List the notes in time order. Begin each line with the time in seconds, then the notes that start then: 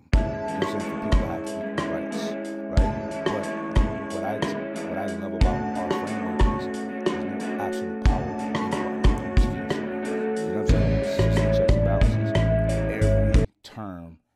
0.12 A2 E3 G#3 C#4 E4 E5 A5, kick, closed hi-hat
0.30 G#3 C#4 E4
0.46 E3 G#3 C#4 E4, closed hi-hat
0.62 G#3 C#4 E4 A5 C#6, cross-stick
0.79 A2 E3 G#3 C#4 E4, closed hi-hat
1.11 E3 G#3 C#4 E4 A5 C#6, kick, cross-stick, closed hi-hat
1.28 G#3 C#4 E4
1.46 closed hi-hat
1.61 G#3 C#4 E4
1.77 E3 G#3 C#4 E4, cross-stick, closed hi-hat
1.94 G#3 C#4 E4
2.10 A2 E3 G#3 C#4 E4, closed hi-hat
2.27 G#3 C#4 E4
2.44 closed hi-hat
2.76 A2 E3 G#3 C#4 E4 E5 A5, kick, closed hi-hat
3.09 E3 G#3 C#4 E4, closed hi-hat
3.25 G#3 C#4 E4 A5 C#6, cross-stick
3.41 A2 E3 G#3 C#4 E4, closed hi-hat
3.74 E3 G#3 C#4 E4 A5 C#6, kick, cross-stick, closed hi-hat
3.90 G#3 C#4 E4
4.10 closed hi-hat
4.24 G#3 C#4 E4
4.40 E3 G#3 C#4 E4, cross-stick, closed hi-hat
4.57 G#3 C#4 E4
4.73 A2 E3 G#3 C#4 E4, closed hi-hat
4.91 G#3 C#4 E4
5.08 closed hi-hat
5.40 D3 A3 C#4 F#4 F#5 A5, kick, closed hi-hat
5.73 D3 A3 C#4 F#4, closed hi-hat
5.90 A3 C#4 F#4 A5 C#6, cross-stick
6.06 D3 A3 C#4 F#4, closed hi-hat
6.39 D3 A3 C#4 F#4 A5 C#6, kick, cross-stick, closed hi-hat
6.56 A3 C#4 F#4
6.74 closed hi-hat
6.89 A3 C#4 F#4
7.05 D3 A3 C#4 F#4, cross-stick, closed hi-hat
7.23 A3 C#4 F#4
7.40 D3 A3 C#4 F#4, closed hi-hat
7.56 A3 C#4 F#4
7.72 closed hi-hat
8.06 D3 A3 C#4 F#4 F#5 A5, kick, closed hi-hat
8.39 D3 A3 C#4 F#4, closed hi-hat
8.54 A3 C#4 F#4 A5 C#6, cross-stick
8.71 D3 A3 C#4 F#4, cross-stick, closed hi-hat
9.03 D3 A3 C#4 F#4 A5 C#6, kick, cross-stick, closed hi-hat
9.21 A3 C#4 F#4
9.37 kick, closed hi-hat
9.53 A3 C#4 F#4
9.69 D3 A3 C#4 F#4, cross-stick, closed hi-hat
9.85 A3 C#4 F#4
10.02 D3 A3 C#4 F#4 A4, closed hi-hat
10.19 A3 C#4 F#4
10.36 closed hi-hat
10.68 A1 A2 E3 G#3 C#4 E4 C#5, kick, crash
11.01 E3 G#3 C#4 E4, closed hi-hat
11.17 A1 G#3 C#4 E4, cross-stick
11.34 A2 E3 G#3 C#4 E4 C#5, cross-stick, closed hi-hat
11.68 A1 D5, kick, cross-stick, closed hi-hat
11.83 G#3 C#4 E4
12.00 A2 E3 G#3 C#4 E4 E5, kick, closed hi-hat
12.17 G#3 C#4 E4
12.33 A1 E3 G#3 C#4 E4, cross-stick, closed hi-hat
12.49 G#3 C#4 E4
12.67 A2 E3 G#3 C#4 E4 C#5, closed hi-hat
12.98 G#1 E3 G#3 C#4 E4, closed hi-hat
13.15 G#3 C#4 E4
13.31 A1 A2 E3 C#4 E4, kick, closed hi-hat
13.36 A4